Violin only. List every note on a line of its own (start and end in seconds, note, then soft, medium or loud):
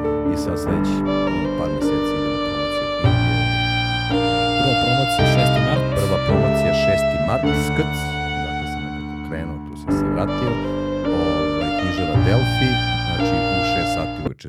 1.06 1.29 D5 medium
1.27 1.46 A#4 medium
1.44 1.82 C5 medium
1.82 3.07 D5 loud
3.06 4.13 G5 loud
4.11 5.20 F5 loud
5.19 5.36 G5 loud
5.37 5.57 F5 loud
5.56 5.77 D#5 loud
5.76 5.93 C5 medium
5.92 6.31 D5 medium
6.30 7.46 E5 loud
7.46 9.46 F#5 medium
10.28 10.49 D5 medium
10.47 10.66 A#4 medium
10.64 11.06 C5 medium
11.05 11.62 D5 medium
11.61 11.80 F5 medium
11.79 11.99 D#5 medium
11.97 12.17 F5 medium
12.16 13.21 G5 loud
13.19 14.26 F5 loud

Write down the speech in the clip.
i sad sledeći ono, par meseci idemo promociju knjige i tako dalje. Prva promocija 6. mart. Prva promocija 6. mart, skrc, odakle sam nekako krenuo, tu sam se i vratio. Ovaj, knjižara Delfi, znači u 6 sati uveče.